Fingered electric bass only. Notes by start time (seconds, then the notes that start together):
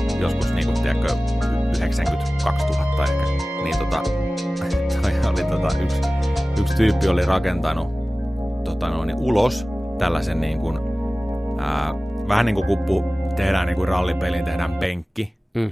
0.10 F1
0.42 A#1
1.09 A#1
2.07 C#2
3.73 G#1
4.06 G#1
4.72 C#2
5.38 G#1
5.71 C#2
6.36 C#2
7.36 A#1
10.00 A#1
12.62 C#2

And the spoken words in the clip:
joskus niin kuin, tiedätkö, y- 92 000 ehkä, niin tota, toi oli tota, yksi, yksi tyyppi oli rakentanut tota noin, ulos tällaisen niin kuin, ää, vähän niin kuin kun tehdään niin kuin rallipeliin, tehdään penkki, Mm.